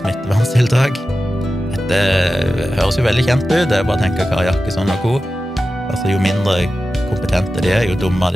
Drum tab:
HH |--------|x-x-x-x-|x-x-x-x-|
SD |--------|--o---o-|--o---o-|
BD |--------|o----o--|o---oo--|